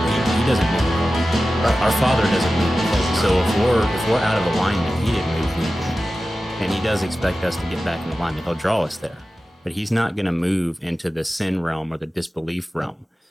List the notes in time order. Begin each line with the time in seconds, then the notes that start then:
Already playing: E3 G#3 B3
0.06 A1 A2 E3 A3 C#5, ride
0.23 E1 E2 B2 E3, snare, ride
0.29 B4
0.44 C#5, snare
0.59 A1 A2 E3 A3, kick, snare, ride
0.65 D5
0.77 E1 E2 B2 E3, kick, ride
0.82 E3 G#3 B3 C#5
0.99 D5
1.13 E2 E3 B3 E4 E5, ride
1.32 E1 E2 B2 E3, snare, ride
1.36 E5
1.67 A1 A2 E3 A3, kick, ride
1.86 D2 D3 A3 D4, snare
2.06 snare
2.20 A1 A2 E3 A3, snare
2.32 snare
2.39 E1 E2 B2 E3, snare
2.59 snare
2.75 A1 A2 E3 A3, snare
2.85 snare
2.92 E1 E2 B2 E3, kick, crash
3.28 E2 E3 B3 E4, kick, crash
3.47 E1 E2 B2 E3, snare, crash
3.82 A1 A2 E3 A3, kick, crash
4.00 crash
4.36 crash
4.53 E1 E2 B2 E3, snare, crash
4.89 E1 E2 B2, snare, crash
5.06 E1 E2 B2 E3, kick, crash
5.43 E2 E3 B3 E4, kick, crash
5.60 E1 E2 B2 E3, snare, crash
5.96 A1 A2 E3 A3, kick, crash
6.14 crash
6.50 crash
6.68 E1 E2 B2 E3, snare, crash
7.04 E1 E2 B2, crash
7.20 E1 E2 B2 E3 B3 E4 G#4 B4, kick, crash
7.57 E2 E3 B3 E4, kick, crash
7.75 E1 E2 B2 E3, snare, crash
8.11 A1 A2 E3 A3, kick, crash
8.29 D2 D3 A3 D4, kick, crash
8.64 A1 A2 E3 A3, crash
8.81 E1 E2 B2 E3, snare, crash
9.18 A1 A2 E3 A3, kick, crash
9.37 E1 E2 B2 E3, kick, crash
9.72 E2 E3 B3 E4, crash
9.90 E1 E2 B2 E3, snare, crash
10.26 A1 A2 E3 A3, kick, crash
10.44 D2 D3 A3 D4, kick, crash
10.80 A1 A2 E3 A3, crash
10.97 E1 E2 B2 E3, high tom
11.33 A1 A2 E3 A3, snare
11.45 snare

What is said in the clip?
He he doesn't move. Right. Our Father doesn't move. He does not. So if we're if we're out of alignment, He didn't move. We did, and He does expect us to get back in alignment. He'll draw us there, but He's not going to move into the sin realm or the disbelief realm